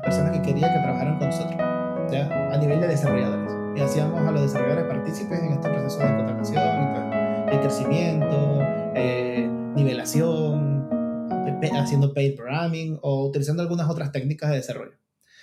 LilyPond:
<<
  \new Staff \with { instrumentName = "Grand piano" } { \time 4/4 \key fis \mixolydian \tempo 4 = 81 << { e''8. fis''8. e''8 dis''8 cis''8 e''8 dis''8 | d''4 cis''8 b'8 d''4. d''8 | e''8. fis''8. e''8 dis''8 cis''8 dis''8 e''8 | dis''2. r4 | } \\ { b'2 b'2 | b'2 b'2 | cis''2 gis'2 | ais'2. r4 | } >> }
  \new Staff \with { instrumentName = "Grand piano" } { \clef bass \time 4/4 \key fis \mixolydian fis,8 e8 b8 e8 b8 e8 cis8 e8 | gis,8 gis8 b8 gis8 b8 gis8 e8 gis8 | a,8 gis8 cis'8 gis8 cis'8 gis8 e8 gis8 | b,8 ais8 dis'8 ais8 dis'8 <ais dis''>8 <fis fis''>8 <ais ais''>8 | }
>>